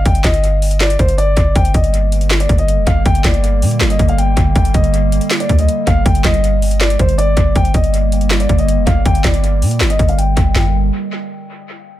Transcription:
<<
  \new Staff \with { instrumentName = "Grand piano" } { \time 4/4 \key g \minor \tempo 4 = 160 g''8 ees''4. d''8 c''8 d''4 | g''8 ees''4.~ ees''16 d''8 ees''8. f''8 | g''8 d''4.~ d''16 ees''8 f''16 g''4 | g''8 ees''4.~ ees''16 d''8 ees''8. f''8 |
g''8 ees''4. d''8 c''8 d''4 | g''8 ees''4.~ ees''16 d''8 ees''8. f''8 | g''8 d''4.~ d''16 ees''8 f''16 g''4 | g''8 r2. r8 | }
  \new Staff \with { instrumentName = "Ambient pad" } { \clef bass \time 4/4 \key g \minor r1 | <d g bes>1~ | <d g bes>1~ | <d g bes>1~ |
<d g bes>1 | <d g bes>1~ | <d g bes>1 | r1 | }
  \new Staff \with { instrumentName = "808-style bass" } { \clef bass \time 4/4 \key g \minor g,,8 g,,2 g,,4 g,,8 | g,,8 g,,2 g,,8. f,,16 g,,8 | g,,8 g,,4 bes,8 g,,8 g,,4 g,,8 | g,,8 g,,4~ g,,16 r8. d,8 r8 g,,8 |
g,,8 g,,2 g,,4 g,,8 | g,,8 g,,2 g,,8. f,,16 g,,8 | g,,8 g,,4 bes,8 g,,8 g,,4 g,,8 | g,,4 r2. | }
  \new DrumStaff \with { instrumentName = "Drums" } \drummode { \time 4/4 <hh bd>16 hh16 <hc hh bd sn>16 hh16 hh8 hho16 hh16 <hc hh sn>16 hh16 <hh bd>16 hh16 hh8 <hh bd>8 | <hh bd>16 hh16 <hh bd>16 hh16 hh8 hh16 hh16 <hc hh sn>16 hh16 <hh bd>16 hh16 hh8 <hh bd>8 | <hh bd>16 hh16 <hc hh bd sn>16 hh16 hh8 hho16 hh16 <hc hh sn>16 hh16 <hh bd>16 hh16 hh8 <hh bd>8 | <hh bd>16 hh16 <hh bd>16 hh16 hh8 hh16 hh16 <hc hh sn>16 hh16 <hh bd>16 hh16 hh8 <hh bd>8 |
<hh bd>16 hh16 <hc hh bd sn>16 hh16 hh8 hho16 hh16 <hc hh sn>16 hh16 <hh bd>16 hh16 hh8 <hh bd>8 | <hh bd>16 hh16 <hh bd>16 hh16 hh8 hh16 hh16 <hc hh sn>16 hh16 <hh bd>16 hh16 hh8 <hh bd>8 | <hh bd>16 hh16 <hc hh bd sn>16 hh16 hh8 hho16 hh16 <hc hh sn>16 hh16 <hh bd>16 hh16 hh8 <hh bd>8 | <hc sn tomfh>4 r4 r4 r4 | }
>>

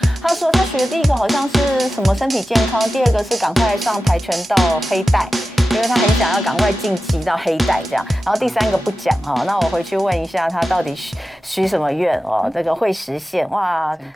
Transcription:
\new DrumStaff \with { instrumentName = "Drums" } \drummode { \time 4/4 \tempo 4 = 119 <hh bd>16 hh16 hho16 hh16 <hh bd sn>16 hh16 hho16 hh16 <hh bd>16 hh16 <hho sn>16 hh16 <hh bd sn>16 hh16 hho16 hh16 | <hh bd>16 hh16 hho16 hh16 <hh bd sn>16 hh16 hho16 hh16 <hh bd>16 hh16 hho16 hh16 <hh bd sn>16 hh16 hho16 hh16 | <hh bd>16 hh16 hho16 hh16 <hh bd sn>16 hh16 hho16 hh16 <hh bd>16 hh16 <hho sn>16 hh16 <hh bd sn>16 <hh sn>16 hho16 <hh sn>16 | <cymc hh bd>16 hh16 hh16 hh16 <hh bd sn>16 hh16 hh16 hh16 <hh bd>16 hh8 hh16 <hh bd sn>16 hh16 hh16 hh16 |
<hh bd>16 hh16 hh16 hh16 <hh bd sn>16 hh16 hh16 hh16 <hh bd>16 hh16 sn16 hh16 <hh bd sn>16 hh16 hh16 hh16 | <hh bd>16 hh16 hh16 hh16 <hh bd sn>16 hh16 hh16 hh16 <hh bd>16 hh8 hh16 <hh bd sn>16 hh16 hh16 hh16 | <hh bd>16 hh16 hh16 hh16 <hh bd sn>16 hh16 hh16 hh16 <hh bd>16 hh16 <hh sn>16 hh16 <hh bd sn>16 hh16 hh16 hh16 | }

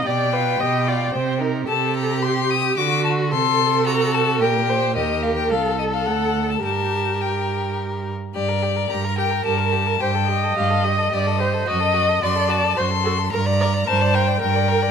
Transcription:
<<
  \new Staff \with { instrumentName = "Violin" } { \time 3/4 \key g \minor \tempo 4 = 109 g''2~ g''8 r8 | a''8 bes''8 c'''8 ees'''8 d'''8 a''8 | c'''4 bes''8 a''8 g''4 | ees''8 f''16 g''16 f''8 ees''16 f''16 fis''8. a''16 |
a''4 g''4 r4 | d''4 bes''8 g''8 a''4 | g''4 f''8 ees''8 ees''4 | dis''4 c'''8 a''8 c'''4 |
bes''4 a''8 g''8 g''4 | }
  \new Staff \with { instrumentName = "Viola" } { \time 3/4 \key g \minor d''8 b'8 ees''8 d''8 c''8 bes'8 | a'4 g'4 fis'4 | a'2 bes'8 c''8 | bes'4 a'4 a'4 |
g'2~ g'8 r8 | r4 bes'2 | c''8 ees''4. d''8 c''8 | dis''4 d''4 c''8 a'8 |
bes'8 d''8 c''4 bes'4 | }
  \new Staff \with { instrumentName = "Violin" } { \time 3/4 \key g \minor g'8 f'8 g'8 f'8 c'8 ees'8 | g'2 fis'4 | a'4 fis'4 g'4 | g'4 a'2 |
bes'2~ bes'8. r16 | g'16 bes'16 g'16 bes'16 g'16 bes'16 g'16 bes'16 g'16 bes'16 g'16 bes'16 | g'16 a'16 g'16 a'16 g'16 a'16 g'16 a'16 g'16 a'16 g'16 a'16 | fis'16 a'16 fis'16 a'16 fis'16 a'16 fis'16 a'16 fis'16 a'16 fis'16 a'16 |
bes'16 d''16 bes'16 d''16 bes'16 d''16 bes'16 d''16 bes'16 d''16 bes'16 d''16 | }
  \new Staff \with { instrumentName = "Cello" } { \clef bass \time 3/4 \key g \minor b,4 b,4 c4 | c2 d4 | c2 bes,4 | ees,4 c,4 d,4 |
g,2~ g,8 r8 | g,4 g,4 g,4 | g,4 g,4 g,4 | fis,4 fis,4 fis,4 |
g,4 g,4 g,4 | }
>>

